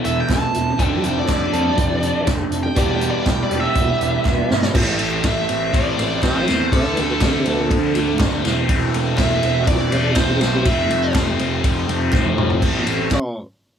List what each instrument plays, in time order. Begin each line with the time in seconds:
Already playing: clean electric guitar E2 B2 E3 A3 B3 A4, overdriven electric guitar E3 B3 E4 A4
0.05 picked electric bass E1, lead electric guitar E5, closed hi-hat
0.20 lead electric guitar G5
0.29 picked electric bass E1, lead electric guitar A5, kick, snare, clap, closed hi-hat
0.54 picked electric bass E1, closed hi-hat
0.78 picked electric bass F1, overdriven electric guitar F3 A3 D4 A4, clean electric guitar F3 C4 D4, kick, closed hi-hat
0.82 clean electric guitar A4, lead electric guitar G5
1.04 picked electric bass F1, lead electric guitar G5, closed hi-hat
1.19 lead electric guitar D5
1.28 picked electric bass F1, kick, snare, clap, closed hi-hat
1.33 lead electric guitar D5
1.53 picked electric bass F2, clean electric guitar F3 C4 D4 A4, closed hi-hat
1.78 picked electric bass F1, kick, closed hi-hat
2.03 closed hi-hat
2.27 picked electric bass F1, kick, snare, clap, closed hi-hat
2.50 picked electric bass F1, closed hi-hat
2.63 lead electric guitar G5
2.75 picked electric bass E1, clean electric guitar E2 B2 E3 G3 B3 G4, overdriven electric guitar G3 B3 E4 G4, lead electric guitar D5, kick, closed hi-hat
2.94 lead electric guitar G5
3.01 closed hi-hat
3.10 lead electric guitar D5
3.26 picked electric bass E1, lead electric guitar G5, kick, snare, clap, closed hi-hat
3.43 lead electric guitar D5
3.49 picked electric bass E1, clean electric guitar E2 B2 E3 G3 B3 G4, closed hi-hat
3.60 lead electric guitar E5
3.75 picked electric bass E1, kick, closed hi-hat
4.01 picked electric bass E1, closed hi-hat
4.25 picked electric bass E1, kick, snare, clap
4.51 picked electric bass G1, snare
4.63 snare
4.73 picked electric bass A1, clean electric guitar A2, overdriven electric guitar E3 A3 C4, kick, crash
4.99 picked electric bass A1, clean electric guitar A3, ride
5.22 picked electric bass A1, overdriven electric guitar E3 A3 C4, clean electric guitar E3, kick, snare, clap, ride
5.27 lead electric guitar E5
5.49 picked electric bass A1, clean electric guitar C4, ride
5.74 picked electric bass A1, clean electric guitar E3, lead electric guitar D5, kick, ride
5.97 picked electric bass A1, clean electric guitar A3, overdriven electric guitar A3 C4, ride
6.21 picked electric bass A1, overdriven electric guitar E3 A3 C4, clean electric guitar C4, lead electric guitar C5, kick, snare, clap, ride
6.47 picked electric bass E2, clean electric guitar E3, overdriven electric guitar A3 C4, snare, ride
6.71 picked electric bass D2, clean electric guitar D3, overdriven electric guitar F3 A3 D4, lead electric guitar A4, kick, ride
6.97 picked electric bass D2, clean electric guitar A3, ride
7.20 picked electric bass D2, clean electric guitar D3, overdriven electric guitar F3 A3 D4, kick, snare, clap, ride
7.46 picked electric bass D2, clean electric guitar C4, ride
7.71 picked electric bass D2, clean electric guitar D3, kick, ride
7.94 picked electric bass D2, overdriven electric guitar A3 D4, clean electric guitar A3, ride
8.18 picked electric bass D2, overdriven electric guitar F3 A3 D4, kick, snare, clap, ride
8.22 clean electric guitar C4
8.43 picked electric bass E1, clean electric guitar E3, overdriven electric guitar E3 A3 C4, snare, ride
8.67 picked electric bass E1, overdriven electric guitar E3 A3 C4, clean electric guitar E3, kick, ride
8.94 picked electric bass E1, clean electric guitar A3, ride
9.16 picked electric bass E1, overdriven electric guitar E3 A3 C4, clean electric guitar E3, lead electric guitar E5, kick, snare, clap, ride
9.43 picked electric bass E1, clean electric guitar C4, ride
9.67 picked electric bass E1, clean electric guitar E3, lead electric guitar D5, kick, ride
9.91 picked electric bass E1, clean electric guitar A3, overdriven electric guitar A3 C4, ride
10.14 picked electric bass E1, overdriven electric guitar E3 A3 C4, clean electric guitar C4, lead electric guitar C5, kick, snare, clap, ride
10.40 picked electric bass B1, clean electric guitar E3, overdriven electric guitar A3 C4, snare, ride
10.64 picked electric bass F1, overdriven electric guitar F3 A3 C4, clean electric guitar F3, lead electric guitar E5, kick, ride
10.90 picked electric bass F1, clean electric guitar A3, ride
11.14 picked electric bass F1, overdriven electric guitar F3 A3 C4, clean electric guitar F3, kick, snare, clap, ride
11.39 picked electric bass F1, clean electric guitar C4, ride
11.64 picked electric bass F1, clean electric guitar F3, kick, ride
11.88 picked electric bass F1, clean electric guitar A3, overdriven electric guitar A3 C4, ride
12.12 picked electric bass F1, overdriven electric guitar F3 A3 C4, clean electric guitar C4, kick, snare, clap
12.26 high tom
12.37 picked electric bass F1, clean electric guitar F3, overdriven electric guitar A3 C4, mid tom
12.50 floor tom
12.61 picked electric bass A1, clean electric guitar A2, overdriven electric guitar E3 A3 C4, kick, crash
12.87 picked electric bass A1, clean electric guitar A3, ride
13.10 picked electric bass A1, overdriven electric guitar E3 A3 C4, clean electric guitar E3, lead electric guitar E5, kick, snare, clap, ride